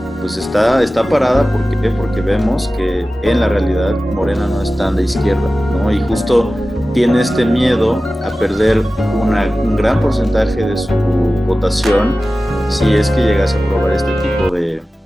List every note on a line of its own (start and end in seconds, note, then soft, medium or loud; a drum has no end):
0.00 0.99 D#2 loud
0.00 0.35 D#3 medium
0.00 0.35 F#3 soft
0.00 0.22 A#3 medium
0.00 0.35 C#4 soft
0.00 0.22 D#4 medium
0.00 0.23 F#4 medium
0.00 0.35 A#4 medium
0.00 0.23 C#5 medium
0.00 0.35 F5 medium
0.39 1.18 A#3 medium
0.39 1.18 D#4 medium
0.39 1.18 F#4 medium
0.39 1.19 G#4 medium
1.03 1.32 G1 medium
1.03 1.31 F#3 soft
1.03 1.31 C#4 soft
1.03 1.32 F4 soft
1.33 2.90 G#1 medium
1.33 2.26 G#2 medium
1.33 2.26 F#3 soft
1.33 2.13 A#3 medium
1.33 2.26 A#3 soft
1.33 2.27 C4 soft
1.33 2.13 F4 medium
1.33 2.13 F#4 medium
1.33 1.42 B4 medium
1.33 2.27 F5 medium
1.42 2.17 C5 medium
2.29 3.08 A#3 medium
2.29 3.09 F4 medium
2.29 3.09 F#4 medium
2.29 3.09 D#5 medium
2.62 2.78 A#4 medium
2.78 2.94 C5 medium
2.93 3.23 C2 medium
2.93 3.06 G#4 medium
3.06 3.10 A4 medium
3.06 3.26 A#4 medium
3.24 4.17 C#2 medium
3.24 4.17 C#3 medium
3.24 4.17 F3 soft
3.24 4.04 C#4 medium
3.24 4.18 C#4 soft
3.24 3.32 D#4 medium
3.24 4.18 D#4 medium
3.24 4.04 C5 medium
3.24 3.59 C5 medium
3.24 4.05 D#5 medium
3.32 4.07 F4 medium
3.59 3.88 G#4 medium
3.90 4.06 C#5 loud
4.07 4.22 C5 medium
4.20 4.80 C#2 medium
4.20 5.13 F3 medium
4.20 4.99 B3 medium
4.20 5.13 B3 medium
4.20 5.13 C#4 medium
4.20 5.13 D#4 medium
4.20 5.00 F4 medium
4.20 5.00 G#4 medium
4.20 4.36 G#4 medium
4.20 4.28 B4 medium
4.29 5.03 C#5 medium
4.38 5.93 F4 medium
4.84 5.14 C2 medium
5.15 6.07 C#2 loud
5.15 6.08 C#3 medium
5.15 5.94 G#3 medium
5.15 6.07 G#3 soft
5.15 6.07 A#3 soft
5.15 5.95 F4 medium
5.15 5.95 F#4 medium
5.15 5.23 A4 medium
5.15 6.08 F5 medium
5.23 5.99 A#4 loud
6.10 6.71 A#1 medium
6.10 7.03 A#2 medium
6.10 7.03 G#3 medium
6.10 6.90 A#3 medium
6.10 7.04 C4 medium
6.10 7.04 D4 medium
6.10 6.90 F4 medium
6.10 6.90 G#4 medium
6.10 6.19 C5 medium
6.19 6.94 D5 medium
6.44 6.77 G#4 medium
6.76 7.05 D2 medium
6.76 7.09 A#4 medium
7.07 8.62 D#2 loud
7.07 7.99 D#3 medium
7.07 7.99 F#3 soft
7.07 7.86 C#4 medium
7.07 7.99 C#4 soft
7.07 7.86 F4 medium
7.07 7.87 F#4 medium
7.07 7.23 C#5 medium
7.07 7.87 D#5 medium
7.07 7.40 F5 medium
7.24 7.40 D#5 medium
7.41 7.56 F5 medium
7.57 7.73 D#5 medium
7.73 7.88 C#5 medium
7.89 8.04 D#5 medium
8.02 8.81 C#4 medium
8.02 8.82 F4 medium
8.02 8.82 F#4 medium
8.02 8.10 D5 medium
8.02 8.12 F5 loud
8.10 8.85 D#5 medium
8.21 8.32 F#5 loud
8.33 8.36 C5 medium
8.37 8.44 C#5 medium
8.53 8.68 F5 medium
8.66 8.96 G1 medium
8.66 8.83 C#5 medium
8.85 9.65 C#5 medium
8.97 9.90 G#1 medium
8.97 9.90 G#2 medium
8.97 9.90 G#3 soft
8.97 9.76 C#4 medium
8.97 9.91 C#4 soft
8.97 9.77 F4 medium
8.97 9.91 F4 medium
8.97 9.77 G#4 medium
8.97 9.78 F5 medium
9.65 9.87 D#5 medium
9.88 9.94 D#5 medium
9.92 10.53 G#1 loud
9.92 10.85 G#3 medium
9.92 10.72 A#3 medium
9.92 10.85 A#3 medium
9.92 10.86 C#4 medium
9.92 10.72 F#4 medium
9.92 10.86 F#4 medium
9.92 10.73 G#4 medium
9.92 10.73 C#5 medium
9.92 10.24 C#5 medium
10.57 10.86 G1 medium
10.88 12.44 G#1 loud
10.88 11.81 G#2 medium
10.88 11.81 F#3 soft
10.88 11.67 A#3 medium
10.88 11.81 A#3 soft
10.88 11.82 C#4 medium
10.88 11.68 F#4 medium
10.88 11.68 G#4 medium
10.88 11.69 C#5 loud
11.84 12.63 A#3 medium
11.84 12.64 F#4 medium
11.84 12.15 F#4 medium
11.84 12.64 G#4 medium
11.84 11.92 C5 medium
11.84 clap medium
11.93 12.67 C#5 medium
12.18 12.77 C#4 medium
12.18 12.77 D#4 medium
12.18 12.81 G#4 loud
12.48 12.77 C2 medium
12.48 12.77 F#3 soft
12.48 12.77 A#3 soft
12.48 12.78 C#4 medium
12.80 14.35 C#2 loud
12.80 13.72 C#3 medium
12.80 14.49 F3 medium
12.80 14.49 G#3 soft
12.80 13.59 C#4 medium
12.80 14.49 C#4 medium
12.80 13.59 F4 medium
12.80 13.72 F4 medium
12.80 14.49 G#4 medium
12.80 13.59 G#4 medium
12.80 13.72 G#4 medium
12.80 14.49 C5 medium
12.80 13.59 C5 medium
12.80 13.45 C5 loud
12.80 13.60 F5 medium
13.46 13.76 A#4 loud
13.74 14.49 C#4 medium
13.74 14.49 F4 medium
13.74 14.49 G#4 medium
13.74 14.49 C5 medium
13.74 14.49 C5 loud
13.74 14.49 F5 medium
14.08 14.23 D#4 medium
14.08 14.22 C5 medium
14.23 14.38 C#4 medium
14.23 14.38 A#4 medium
14.38 14.49 E1 medium
14.38 14.49 C4 medium
14.38 14.49 G#4 medium